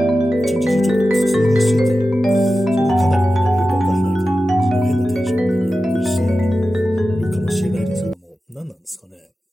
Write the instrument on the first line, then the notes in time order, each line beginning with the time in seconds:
marimba
Already playing: E3 G4 D5
0.09 B3
0.21 G4
0.32 A4 B4
0.43 G4 C#5
0.56 B3
0.67 G3 B4
0.79 G4
0.89 F#4 A4
1.00 G4
1.11 B3 B4
1.23 G4
1.34 A2 A4
1.45 B3
1.55 G4 B4
1.68 B3
1.78 G4 C5
1.90 A4
2.01 G4
2.13 B3
2.24 G3 D5
2.35 G4
2.46 F#4
2.57 G4
2.67 B3 E5
2.77 G4 G5
2.89 F#2 F#5
3.00 C#5 A5
3.13 F#4 G#5
3.24 C#5
3.36 F#4 A5
3.45 G#4 F#5
3.58 F#4 A5
3.69 C#4 G#5
3.80 F#3 A5
3.92 F#4
4.04 E4
4.15 F#4
4.27 C#4 G#5
4.38 F#4
4.49 G#2 F#5
4.60 B3
4.71 F#4 D#5
4.82 B3
4.93 F#4
5.05 G#4
5.16 F#4 C#5
5.27 B3 A4
5.38 F#3 B4
5.49 F#4
5.61 E4
5.72 F#4 D#5
5.84 B3 E5
5.95 F#4
6.06 F#2 D#5
6.18 A3 B4
6.28 F#4 C#5
6.39 A3 B4
6.51 F#4 A4
6.63 G#4
6.75 F#4 A4
6.85 A3
6.98 G#2 G#4
7.10 D#3
7.23 F#3 F#4
7.35 D#3
7.48 F#3 G#4
7.63 G#3
7.77 C#3 C#5
7.84 C#5
7.90 B4 C#5
7.98 C#5
8.03 E4 C#5